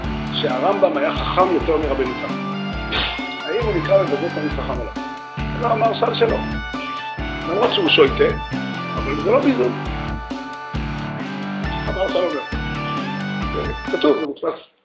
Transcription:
<<
  \new Staff \with { instrumentName = "Lead electric guitar" } { \time 4/4 \key d \major \tempo 4 = 134 r1 | r8 c''8 d''8 f''2 f''8 | c''8 d''8 g''4 r2 | r2 a''8 fis''8 d''8 a''8 |
fis''8 d''8 a''8 fis''8 d''8 a''8 fis''8 d''8 | d''8 r2. r8 | r2 a''8 fis''8 d''8 a''8 | fis''8 d''8 a''8 fis''8 d''8 a''8 fis''8 d''8 | }
  \new Staff \with { instrumentName = "Transistor combo organ" } { \time 4/4 \key d \major << { r1 | r1 | r2. a''8 fis''8 | r1 |
r1 | r1 | r1 | r1 | } \\ { <fis' a' d''>4 <fis' a' d''>4 <fis' a' d''>4 <fis' a' d''>4 | <fis' a' d''>4 <d' g' d''>4 <fis' a' d''>4 <fis' a' d''>4 | <fis' a' d''>4 <g' d'' g''>4 <a' d'' fis''>4 <a' d'' fis''>4 | <a' d'' fis''>4 <g' d'' g''>4 <a' d'' fis''>4 <a' d'' fis''>4 |
<a' d'' fis''>4 <g' d'' g''>4 <a' d'' fis''>4 <a' d'' fis''>4 | <a' d'' fis''>4 <g' d'' g''>4 <a' d'' fis''>4 <a' d'' fis''>4 | <a' d'' fis''>4 <g' d'' g''>4 <a' d'' fis''>4 <a' d'' fis''>4 | <a' d'' fis''>4 <g' d'' g''>4 <a' d'' fis''>4 <a' d'' fis''>4 | } >> }
  \new Staff \with { instrumentName = "Overdriven electric guitar" } { \clef bass \time 4/4 \key d \major <d, a, d>4 <d a d'>4. <d, a, d>8 <a, e a>8 <d, a, d>8 | <d, a, d>4 <g, d g>4 <d, a, d>8 r4. | <d, a, d>4 <g, d g>4 <d, a, d>8 r4. | <d, a, d>4 <g, d g>4 <d, a, d>8 r4. |
<d, a, d>4 <g, d g>4 <d, a, d>8 r8 <c g c'>8 <f, c f>8 | <d, a, d>4 <g, d g>4 <d, a, d>8 r4. | <d, a, d>4 <g, d g>4 <d, a, d>8 r4. | <d, a, d>4 <g, d g>4 <d, a, d>8 r4. | }
  \new DrumStaff \with { instrumentName = "Drums" } \drummode { \time 4/4 <bd cymr>8 cymr8 <cymr sn>8 cymr8 cymr8 <bd cymr>8 <cymr sn>8 <bd cymr>8 | <bd cymr>8 cymr8 <cymr sn>8 cymr8 <bd cymr>8 <bd cymr>8 <cymr sn>8 cymr8 | <bd cymr>8 cymr8 <cymr sn>8 cymr8 <bd cymr>8 <bd cymr>8 <cymr sn>8 cymr8 | <bd cymr>8 cymr8 <cymr sn>8 cymr8 <bd cymr>8 <bd cymr>8 <cymr sn>8 cymr8 |
<bd cymr>8 cymr8 <cymr sn>8 cymr8 <bd cymr>8 <bd cymr>8 <cymr sn>8 cymr8 | <cymc bd>8 cymr8 <cymr sn>8 cymr8 <bd cymr>8 <bd cymr>8 <cymr sn>8 cymr8 | <bd cymr>8 cymr8 <cymr sn>8 cymr8 <bd cymr>8 <bd cymr>8 <cymr sn>8 cymr8 | <bd cymr>8 cymr8 <cymr sn>8 cymr8 <bd cymr>8 <bd cymr>8 <cymr sn>8 cymr8 | }
>>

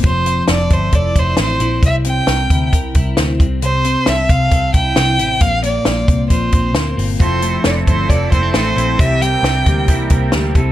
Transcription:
<<
  \new Staff \with { instrumentName = "Violin" } { \time 4/4 \key f \major \tempo 4 = 134 c''4 d''8 c''8 d''8 c''8 c''4 | e''8 g''4. r2 | c''4 e''8 f''4 g''4. | f''8 d''4. c''4. r8 |
c''4 d''8 c''8 d''8 c''8 c''4 | e''8 g''4. r2 | }
  \new Staff \with { instrumentName = "Clean electric guitar" } { \time 4/4 \key f \major f8 c'8 a'8 e'8 a'8 e'8 c'8 e'8 | c8 c'8 bes'8 e'8 bes'8 e'8 c'8 c8 | c8 c'8 a'4 a'8 e'8 c'8 e'8 | bes,8 bes8 f'8 c'8 f'8 c'8 bes8 c'8 |
f8 a8 e'8 c'8 e'8 bes16 c'16 a8 c'8 | c8 g8 e'8 bes8 e'8 bes8 g8 c8 | }
  \new Staff \with { instrumentName = "Clean electric guitar" } { \time 4/4 \key f \major r1 | r1 | r1 | r1 |
<f a c' e' a'>8 <c' e' a'>8 <a c' e' a'>8 <c' e' a'>8 <f a c' e' a'>8 <c' e' a'>8 <a c' e' a'>8 <c' e' a'>8 | <c e g c' g' bes'>8 <g c' g' bes'>8 <g c' g' bes'>8 <g c' g' bes'>8 <c e g c' g' bes'>8 <g c' g' bes'>8 <g c' g' bes'>8 <a c' e' a'>8 | }
  \new Staff \with { instrumentName = "Picked electric bass" } { \clef bass \time 4/4 \key f \major f,,4 f,,8 g,,8 f,,8 f,,8 a,,8 bes,,8 | c,4 c,8 d,8 c,8 c,8 d,8 c,8~ | c,4 c,8 c,8 c,8 c,8 c,8 a,,8 | bes,,4 bes,,8 c,8 bes,,8 bes,,8 d,8 g,,8 |
f,,4 f,,8 g,,8 f,,8 f,,8 a,,8 bes,,8 | c,4 c,8 d,8 c,8 c,8 d,8 c,8 | }
  \new DrumStaff \with { instrumentName = "Drums" } \drummode { \time 4/4 <hh bd>8 hh8 <hh sn>8 <hh bd>8 <hh bd>8 <hh bd>8 <hh sn>8 hh8 | <hh bd>8 hh8 <hh sn>8 <hh bd>8 <hh bd>8 <hh bd>8 <hh sn>8 <hh bd>8 | hh8 hh8 <hh sn>8 <hh bd>8 <hh bd>8 <hh bd>8 <hh sn>8 hh8 | <hh bd>8 hh8 <hh sn>8 <hh bd>8 <hh bd>8 <hh bd>8 <hh sn>8 hho8 |
<hh bd>8 hh8 <hh sn>8 <hh bd>8 <hh bd>8 <hh bd>8 <hh sn>8 hh8 | <hh bd>8 hh8 <hh sn>8 <hh bd>8 <hh bd>8 <hh bd>8 <hh sn>8 <hh bd>8 | }
>>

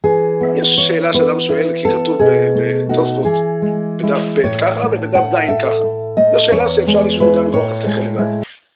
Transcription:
\new Staff \with { instrumentName = "Nylon-string guitar" } { \time 6/8 \key e \major \tempo 4. = 58 << { gis'4 cis''8 b'4 a'8 | gis'4 fis'8 gis'4. | cis''4 fis''8 e''4 dis''8 | cis''4 b'8 cis''4. | } \\ { e8 b8 e'8 b8 e'8 b8 | b,8 a8 <a dis'>8 e8 gis8 <gis e'>8 | a,8 a8 e'8 a'8 e'8 a8 | e,8 gis8 <gis e'>8 a,8 gis8 <gis e'>8 | } >> }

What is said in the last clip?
יש שאלה שאדם שואל, כי כתוב בתוספות בדף ב' ככה ובדף ז' ככה. זו שאלה שאפשר לשאול גם מכוח השכל לבד.